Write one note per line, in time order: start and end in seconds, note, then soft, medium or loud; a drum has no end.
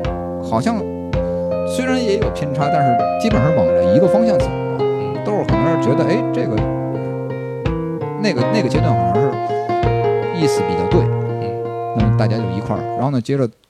0.00 0.78 F4 medium
0.04 1.13 F2 medium
0.04 kick medium
0.79 1.87 A4 soft
1.13 2.21 F2 medium
1.13 kick medium
1.51 2.59 D#5 soft
1.88 3.32 A4 soft
2.22 3.31 F2 medium
2.22 kick medium
2.61 2.96 F5 medium
2.99 4.06 D#5 medium
3.31 4.40 F2 medium
3.31 4.41 C5 medium
3.31 kick medium
3.68 4.03 F4 soft
4.04 4.36 F4 soft
4.40 5.47 C3 medium
4.40 4.77 A#4 medium
4.40 kick medium
4.79 5.14 G#4 medium
5.15 5.50 D#4 medium
5.48 6.56 C3 medium
5.48 kick medium
5.52 6.96 E4 loud
5.86 13.03 A#3 soft
6.57 7.65 C3 medium
6.57 kick medium
6.95 7.29 A#4 soft
7.30 8.70 A#4 soft
7.65 8.01 E3 medium
7.65 kick medium
8.01 8.37 D3 medium
8.37 8.74 C3 medium
8.37 8.58 D#4 loud
8.74 9.81 A#2 medium
8.74 9.12 F4 medium
8.74 kick medium
9.15 9.31 G#4 medium
9.32 9.49 F4 medium
9.49 9.66 G#4 medium
9.69 10.03 F4 medium
9.82 10.91 A#2 medium
9.82 10.21 A#4 medium
9.82 kick medium
10.04 10.39 G#4 medium
10.22 10.56 A#4 medium
10.41 11.29 G#4 medium
10.57 12.37 A#4 medium
10.91 12.00 A#2 medium
10.91 kick medium
11.29 11.64 F4 soft
11.65 12.76 F4 soft
12.00 13.03 A#2 medium
12.00 kick medium
12.38 13.03 A#4 soft
12.76 13.03 F4 soft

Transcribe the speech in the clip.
好像虽然也有偏差，但是基本上往了一个方向走了。嗯，豆儿可能是觉得，哎，这个呃那个那个阶段好像是意思比较对。嗯，那么大家就一块儿，然后呢，接着